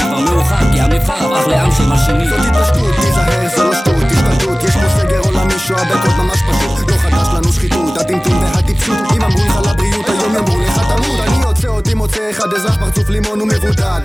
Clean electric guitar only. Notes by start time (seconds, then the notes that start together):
0.02 C4 F4 A4
0.60 C4 F4 A4
1.20 C4 F4 A4
1.79 C4 F4 A4
2.38 C4 F4 A4
2.97 C4 F4 C5
3.57 C4 F4 A4
4.17 C4 F4 A4
4.75 C#4 F4 A#4
5.34 C#4 F4 A#4
5.94 C#4 F4 A#4
6.53 C#4 F4 C5
7.12 C4 D#4 G#4
7.71 C4 D#4 G#4
8.31 C4 D#4 G#4
8.89 C4 D#4 G#4
9.48 C#4 F4 A#4
10.09 C#4 F4 A#4
10.68 C#4 F4 A#4
11.27 C#4 F4 A#4